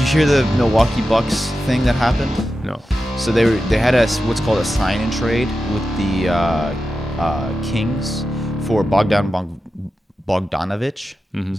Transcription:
Already playing: C#2 C#3 G#3 C#4
0.27 G1 G2 D3 G3, snare
0.54 mid tom
0.66 floor tom
0.79 D1 D2 A2 D3, kick, crash
1.31 G1 G2 D3 G3, snare, open hi-hat
1.59 snare
1.84 F1 F2 C3 F3, kick, open hi-hat
2.10 D1 D2 A2 D3, kick
2.38 D1 D2 A2, snare, open hi-hat
2.91 C2 C3 G3 C4, kick, open hi-hat
3.43 D1 D2 A2 D3, snare, open hi-hat
3.70 F1 F2 C3 F3, kick
3.96 G#1 G#2 D#3 G#3, snare
4.11 snare
4.38 high tom
4.49 D1 D2 A2 D3, mid tom
4.75 D1 D2 A2, kick, crash
4.80 D3

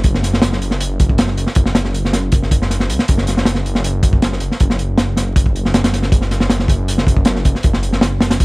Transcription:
0.04 F#1, kick, closed hi-hat
0.14 snare
0.22 snare, closed hi-hat
0.33 snare
0.42 snare, closed hi-hat
0.52 snare
0.61 F#1, closed hi-hat
0.71 snare
0.80 closed hi-hat
1.00 F#1, kick, closed hi-hat
1.09 kick
1.18 snare, closed hi-hat
1.27 snare
1.37 F#1, closed hi-hat
1.47 snare
1.55 F#1, kick, closed hi-hat
1.66 snare
1.75 snare, closed hi-hat
1.85 snare
1.94 closed hi-hat
2.05 snare
2.13 F#1, snare, closed hi-hat
2.32 F#1, kick, closed hi-hat
2.42 snare
2.51 kick, closed hi-hat
2.62 snare
2.70 snare, closed hi-hat
2.80 snare
2.89 C#2, closed hi-hat
2.99 snare
3.08 F#1, kick, closed hi-hat
3.18 snare
3.27 snare, closed hi-hat
3.37 snare
3.45 snare, closed hi-hat
3.55 snare
3.65 F#1, closed hi-hat
3.75 snare
3.84 closed hi-hat
4.03 F#1, kick, closed hi-hat
4.13 kick
4.22 snare, closed hi-hat
4.32 snare
4.40 F#1, closed hi-hat
4.51 snare
4.60 F#1, kick, closed hi-hat
4.70 snare
4.79 closed hi-hat
4.98 snare, closed hi-hat
5.17 F#1, snare, closed hi-hat
5.36 F#1, kick, closed hi-hat
5.46 kick
5.56 closed hi-hat
5.65 snare
5.74 snare, closed hi-hat
5.84 snare, closed hi-hat
5.93 snare, closed hi-hat
6.03 snare
6.12 F#1, kick, closed hi-hat
6.21 snare
6.31 snare, closed hi-hat
6.40 snare
6.50 snare, closed hi-hat
6.59 snare
6.68 F#1, kick, closed hi-hat
6.88 closed hi-hat
6.98 snare
7.07 F#1, kick, closed hi-hat
7.17 kick
7.25 snare, closed hi-hat
7.36 snare
7.45 F#1, kick, closed hi-hat
7.55 snare
7.63 F#1, kick, closed hi-hat
7.73 snare
7.83 closed hi-hat
7.93 snare
8.01 snare, closed hi-hat
8.21 F#1, snare, closed hi-hat
8.30 snare, closed hi-hat
8.40 F#1, kick, closed hi-hat

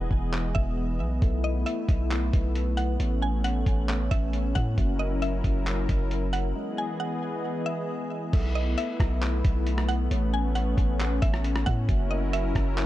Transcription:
Already playing: E3 G#3 B3 E4 G#4 D#5 F#5
0.11 E1, kick
0.34 clap
0.55 E1 E5, kick
1.00 B1
1.22 B1 A3 B3 E4 A4 E5, kick, closed hi-hat
1.44 D#5
1.66 E5, closed hi-hat
1.89 B1, kick, closed hi-hat
2.11 clap, closed hi-hat
2.33 B1, kick, closed hi-hat
2.55 closed hi-hat
2.77 F#5, closed hi-hat
3.00 A1 A3 C#4 A4 C#5, closed hi-hat
3.22 G#5
3.44 F#5, closed hi-hat
3.66 A1, kick, closed hi-hat
3.89 clap, closed hi-hat
4.11 A1 E5, kick, closed hi-hat
4.33 closed hi-hat
4.55 A2 F#5, kick, closed hi-hat
4.78 F#1 F#3 A#3 E4 F#4 A#4 E5, kick, closed hi-hat
4.99 D#5
5.22 E5, closed hi-hat
5.44 F#1, kick, closed hi-hat
5.67 clap, closed hi-hat
5.89 F#1, kick, closed hi-hat
6.11 closed hi-hat
6.33 F#5, closed hi-hat
6.55 E3 G#3 B3 E4 G#4 D#5
6.78 G#5
7.00 F#5
7.66 E5
8.33 B1 A3 B3 E4 A4 E5, kick, closed hi-hat, crash
8.55 D#5
8.78 E5, closed hi-hat
9.00 B1, kick, cross-stick, closed hi-hat
9.22 clap, closed hi-hat
9.45 B1, kick, closed hi-hat
9.67 closed hi-hat
9.78 cross-stick
9.89 F#5, closed hi-hat
10.11 A1 C#4 C#5, closed hi-hat
10.34 G#5
10.55 F#5, closed hi-hat
10.78 A1, kick, closed hi-hat
11.00 clap, closed hi-hat
11.22 A1 E5, kick, closed hi-hat
11.34 cross-stick
11.44 closed hi-hat
11.56 cross-stick
11.66 A2 F#5, kick, closed hi-hat
11.89 F#1 F#3 A#3 E4 F#4 A#4 E5, kick, closed hi-hat
12.11 D#5
12.33 E5, closed hi-hat
12.55 F#1, kick, cross-stick, closed hi-hat
12.78 clap, closed hi-hat

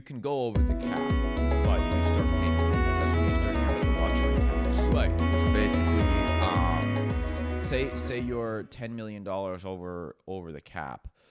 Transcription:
0.55 C#2 C#3 B3 C#5, kick, closed hi-hat, riser
0.69 E4 D#5
0.75 E3
0.82 B3 C#4 C#5, closed hi-hat
0.93 C#4 G#4 C#5, closed hi-hat
1.10 B3 C#6, kick, closed hi-hat
1.24 E4 C#5
1.36 C#2 B3 E4 D#5, closed hi-hat
1.51 G#4 C#5, closed hi-hat
1.64 B3 D#4 C#5, kick, closed hi-hat
1.78 E4 C#6
1.86 B4
1.91 E2 B3 C#5, closed hi-hat
2.05 G#4 D#5, closed hi-hat
2.17 B3 C#4 C#5, kick, closed hi-hat
2.32 E4 C#5
2.46 B3 C#6, closed hi-hat
2.59 G#4 C#5, closed hi-hat
2.72 B3 F#4 D#5, kick, closed hi-hat
2.86 E4 C#5
3.00 B3 C#5, closed hi-hat
3.13 E4 G#4 C#6, closed hi-hat
3.27 B3 C#5, kick, closed hi-hat
3.41 E4 D#5
3.54 C#2 B3 D#4 C#5, closed hi-hat
3.69 G#4 C#5, closed hi-hat
3.82 B1 B3 C#4 C#6, kick, closed hi-hat
3.95 E4 C#5
4.09 B3 D#5, closed hi-hat
4.23 G#4 C#5, closed hi-hat
4.37 B3 C#5, kick, closed hi-hat
4.50 E4 C#6
4.64 B3 C#5, closed hi-hat
4.78 G#4 D#5, closed hi-hat
4.91 E2 E3 B3 C#5, kick, closed hi-hat
5.05 B3 E4 C#5
5.18 B3 C#4 C#6, closed hi-hat
5.30 G#4 C#5, closed hi-hat
5.46 B3 D#5, kick, closed hi-hat
5.59 E4 C#5
5.73 E2 B3 E4 C#5, closed hi-hat
5.87 G#4 D#5 C#6, closed hi-hat
6.00 B3 D#4 C#5, kick, closed hi-hat
6.14 E4 D#5
6.27 E2 B3 C#5, closed hi-hat
6.42 G#4 C#5, closed hi-hat
6.54 G#2 B3 C#4 C#6, kick, closed hi-hat
6.68 E4 C#5
6.82 B3 D#5, closed hi-hat
6.96 G#4 C#5, closed hi-hat
7.08 D#2 D#3 B3 C#5, kick, closed hi-hat
7.23 D#4 C#6
7.37 B3 C#5, closed hi-hat
7.50 F#4 D#5, closed hi-hat
7.64 B3 C#5, kick, closed hi-hat
7.77 D#4 C#5
7.91 D#2 B3 C#6, closed hi-hat
8.05 C#4 F#4 C#5, closed hi-hat
8.17 D#2 B3 D#5, kick, closed hi-hat
8.31 D#4 C#5
8.45 G#2 F#4 C#5, closed hi-hat
8.59 C#4 C#6, closed hi-hat
8.73 D#1 F#4 C#5, kick, closed hi-hat
8.87 C#5 D#5
9.00 D#4 C#5, closed hi-hat
9.14 D#4 C#5, closed hi-hat

